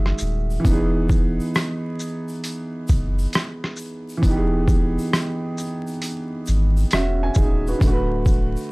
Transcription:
Already playing: F#1 D#3 G#3 F#4 G#4 E5
0.06 cross-stick
0.18 shaker
0.20 D#1, shaker
0.50 shaker
0.60 E3
0.64 E1 B3, kick, closed hi-hat, shaker
0.69 D#4
0.73 G#4
1.09 kick, shaker
1.11 shaker
1.40 shaker
1.55 cross-stick, closed hi-hat, shaker
2.00 shaker
2.01 shaker
2.28 shaker
2.44 closed hi-hat, shaker
2.88 shaker
2.89 F#1, kick, shaker
3.19 shaker
3.33 cross-stick, closed hi-hat, shaker
3.64 cross-stick
3.76 shaker
3.79 shaker
4.09 shaker
4.17 E3
4.22 E1 B3, kick, closed hi-hat, shaker
4.26 D#4
4.31 G4
4.37 G#4
4.68 kick, shaker
4.99 shaker
5.13 cross-stick, closed hi-hat, shaker
5.58 shaker
5.60 shaker
5.87 shaker
6.02 closed hi-hat, shaker
6.46 G#1, shaker
6.77 shaker
6.91 E1 C#4 F#4 E5, cross-stick, closed hi-hat, shaker
7.23 G#5
7.34 kick, shaker
7.37 D#1 D#4 G#4, shaker
7.67 F#4 B4, shaker
7.79 D1 D3, kick, closed hi-hat, shaker
7.83 A3
7.88 F#4
7.92 B4
8.25 kick, shaker
8.27 shaker
8.56 shaker

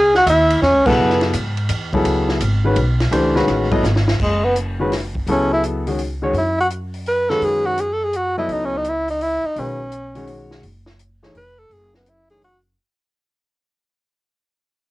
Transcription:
Already playing: C#2 G#4 G#5
0.14 F#4 F#5, snare
0.26 D#2 E4 E5, hi-hat pedal, ride
0.50 ride
0.62 E2 C#4 C#5, snare
0.74 C#2
0.85 B1 C#3 F#3 B3 E4 A4 B4, kick, crash
0.98 F#2
1.10 snare
1.21 snare, ride
1.33 G#2, hi-hat pedal, ride
1.57 ride
1.69 E2, hi-hat pedal, ride
1.93 C#3 F#3 B3 E4 A4, kick, ride
2.04 C#2, ride
2.29 snare
2.40 G#1, hi-hat pedal, ride
2.64 D#3 G#3 C#4 F#4 B4
2.76 B1, ride
3.00 snare, ride
3.11 C#2 E3 A3 D4 G4 C5, ride
3.35 D#3 G#3 C#4 F#4 B4, snare
3.48 A1, snare, hi-hat pedal, ride
3.71 F#3 B3 E4 A4 D#5, kick, ride
3.83 G#1, snare, hi-hat pedal
3.96 snare
4.08 snare
4.20 F#1 G#3, kick, crash
4.44 B3
4.56 closed hi-hat
4.80 D#3 G#3 C#4 F#4 B4
4.92 snare, open hi-hat
5.15 kick
5.27 C#2 C#3 F#3 B3 E4 A4, open hi-hat
5.31 C#4
5.53 E4
5.63 closed hi-hat
5.87 D#3 G#3 C#4 F#4 G#4, open hi-hat
5.99 open hi-hat
6.22 D#3 G#3 C#4 F#4 C#5
6.33 F#2, open hi-hat
6.38 E4
6.61 F#4
6.70 closed hi-hat
6.94 open hi-hat
7.06 B4, open hi-hat
7.29 D#3 G#3 C#4 F#4 A4 B4, snare
7.41 F#2 G#4, open hi-hat
7.66 F#4
7.77 G#4, closed hi-hat
7.93 A4
8.04 G#4
8.13 F#4, closed hi-hat
8.37 F#3 B3 E4 A4 D#5
8.48 C#2, open hi-hat
8.53 D#4
8.65 C#4
8.77 D#4
8.84 closed hi-hat
8.89 E4
9.08 D#4, open hi-hat
9.21 E4, open hi-hat
9.44 D#4, muted upright bass stroke
9.56 B1 D#3 G#3 C#4 F#4 B4, open hi-hat
9.92 closed hi-hat
10.15 D#3 G#3 C#4 F#4 C#5, open hi-hat
10.27 open hi-hat
10.51 snare
10.63 F#1, open hi-hat
10.86 snare
10.99 closed hi-hat
11.23 E3 A3 D#4 G#4 C#5, snare
11.35 F1 B4, open hi-hat
11.59 A4
11.70 F#1 G#4, open hi-hat
11.94 B3, snare
12.06 E4, closed hi-hat
12.29 E3 A3 D#4 G#4 C#5, open hi-hat
12.42 F#4, open hi-hat

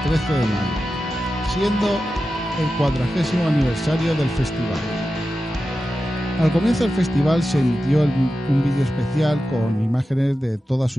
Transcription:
Already playing: B2 F#3 B3
0.08 B1 B3 D4 F#4 F#5, kick, open hi-hat
0.27 E5
0.42 B1 B2 F#3 B3 D4 F#4 B4, snare, open hi-hat
0.76 E2 B2 F#3 B3 D4 F#4 B4, kick, open hi-hat
1.11 B1 B2 F#3 B3 D4 F#4, open hi-hat
1.45 B1 B3 D4 F#4, kick, open hi-hat
1.79 G#1 B2 F#3 B3 D4 F#4, snare, open hi-hat
2.15 A1 A2 E3 A3 C#4 E4 A4, kick, open hi-hat
2.52 A1 A2 E3 A3, open hi-hat
2.88 A3 C#4 E4 A4, kick, open hi-hat
3.23 A1 A2 E3 A3 C#4 E4 A4, snare, open hi-hat
3.61 A1 A2 E3 A3 C#4 E4 A4, kick, open hi-hat
3.97 A1 A2 E3 A3 C#4 E4 A4, open hi-hat
4.36 A1 A3 C#4 E4 A4, kick, open hi-hat
4.74 A1 A2 E3 A3 C#4 E4 A4, snare, open hi-hat
4.96 snare
5.15 A1 A2 E3 A3, open hi-hat
5.48 B2
5.54 B1 B2 F#3 B3, kick, crash
5.59 D4
5.64 F#4
5.68 B4
7.56 cross-stick

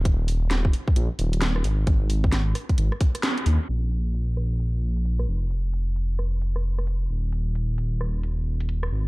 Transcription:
0.05 D#1, kick, closed hi-hat
0.28 open hi-hat
0.51 snare, closed hi-hat
0.65 kick
0.73 open hi-hat
0.88 kick
0.96 A#1, closed hi-hat
1.19 D#1, open hi-hat
1.33 closed hi-hat
1.42 snare, closed hi-hat
1.56 cross-stick
1.64 G#1, open hi-hat
1.87 G#1, kick, closed hi-hat
2.10 open hi-hat
2.24 kick
2.32 snare, closed hi-hat
2.55 cross-stick, open hi-hat
2.69 kick, closed hi-hat
2.78 G#1, closed hi-hat
2.92 cross-stick
3.01 kick, open hi-hat
3.15 cross-stick, closed hi-hat
3.23 snare, closed hi-hat
3.38 closed hi-hat
3.46 D#2, open hi-hat
3.69 A#1, closed hi-hat, crash
3.92 closed hi-hat
4.14 closed hi-hat
4.37 cross-stick
4.60 closed hi-hat
4.97 closed hi-hat
5.05 closed hi-hat
5.19 cross-stick
5.28 F1
5.51 closed hi-hat
5.73 closed hi-hat
5.96 closed hi-hat
6.19 cross-stick
6.42 closed hi-hat
6.56 cross-stick
6.79 cross-stick, closed hi-hat
6.87 closed hi-hat
7.10 D#1
7.32 closed hi-hat
7.55 closed hi-hat
7.78 closed hi-hat
8.01 cross-stick
8.23 closed hi-hat
8.60 closed hi-hat
8.69 closed hi-hat
8.83 cross-stick
8.92 G#1

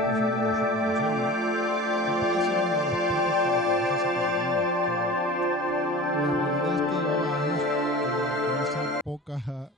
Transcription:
Already playing: A3 A4 D5 E5 G5
0.07 F4
0.59 C5
2.02 A5
4.44 D4
5.29 A4
6.30 E5
6.41 F5
8.82 A#3

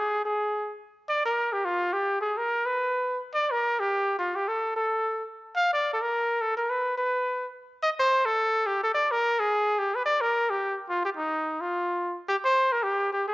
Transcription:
Already playing: G#4
0.25 G#4
1.09 D5
1.25 A#4
1.53 G4
1.65 F4
1.93 G4
2.21 G#4
2.37 A#4
2.66 B4
3.34 D5
3.51 A#4
3.80 G4
4.19 F4
4.36 G4
4.48 A4
4.76 A4
5.56 F5
5.73 D5
5.93 A4
6.02 A#4
6.41 A4
6.57 A#4
6.70 B4
6.98 B4
7.83 D#5
7.99 C5
8.26 A4
8.66 G4
8.83 A4
8.94 D5
9.11 A#4
9.40 G#4
9.79 G4
9.95 B4
10.06 D5
10.21 A#4
10.50 G4
10.89 F4
11.05 G4
11.17 D#4
11.61 F4
12.29 G4
12.45 C5
12.72 A#4
12.83 G4
13.13 G4
13.28 G#4

